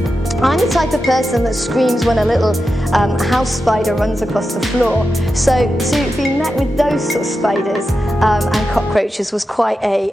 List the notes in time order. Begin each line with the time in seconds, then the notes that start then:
Already playing: F1 F3 G#3 A#3 D#4 F4 A#4
0.04 F3 A#3 D#4 F4 G#4, kick, cabasa
0.25 F5, open hi-hat, high bongo, cabasa
0.38 G#4, low conga
0.58 C5, snare, open hi-hat, high bongo, cabasa
0.70 A#4, kick, snare, low conga, cabasa
0.91 F4, open hi-hat, cabasa
1.03 G#4, high conga, claves
1.23 C5, open hi-hat, cabasa
1.36 D#4, kick, cabasa
1.56 F4, cabasa
1.67 F3 A#3 D#4 G#4, high bongo, high conga
1.71 A#4
1.88 F4, open hi-hat, cabasa
2.02 F1 A#4, kick, snare, cabasa
2.21 F4, high conga, cabasa
2.34 F2 F4
2.54 F4, open hi-hat, cabasa
2.64 F1 F3 A#3 D#4 F4, kick, cabasa
2.69 G#4
2.86 F5, open hi-hat, high bongo, cabasa
2.99 G#4, low conga
3.19 C5, open hi-hat, cabasa
3.32 A#4, kick, snare, low conga, cabasa
3.52 F4, open hi-hat, cabasa
3.64 G#4, high conga
3.84 C5, open hi-hat, cabasa
3.97 D#4, kick, cabasa
4.17 F4, cabasa
4.28 F3 A#3 D#4 G#4, high bongo, high conga
4.32 A#4
4.49 F4, open hi-hat, cabasa
4.63 A#4, kick, snare, cabasa
4.82 F4, cabasa
4.95 F1 F4
5.15 F4, open hi-hat, cabasa
5.26 F3 A#3 D#4 F4 G#4, kick, cabasa
5.47 F5, open hi-hat, high bongo, cabasa
5.60 G#4, low conga
5.80 C5, snare, open hi-hat, high bongo, high conga, cabasa
5.93 kick, snare, low conga, cabasa
6.12 F4, open hi-hat, cabasa
6.25 G#4, high conga, claves
6.44 C5, open hi-hat, cabasa
6.58 D#4, kick, cabasa
6.77 F4, cabasa
6.89 F3 A#3 D#4 G#4 A#4, high bongo, high conga
7.09 F4, open hi-hat, cabasa, claves
7.22 A#4
7.42 F4
7.55 F4 G4, cross-stick
7.75 cross-stick
7.87 F1 C3 F3 G#3 A#3 D#4 G#4, kick, open hi-hat, impact, cabasa
7.91 G#4
8.08 F5, cabasa
8.21 G#4, low conga
8.40 C5, open hi-hat, cabasa
8.53 kick, snare, open hi-hat, low conga, cabasa
8.73 F4, cabasa
8.87 G#4, high conga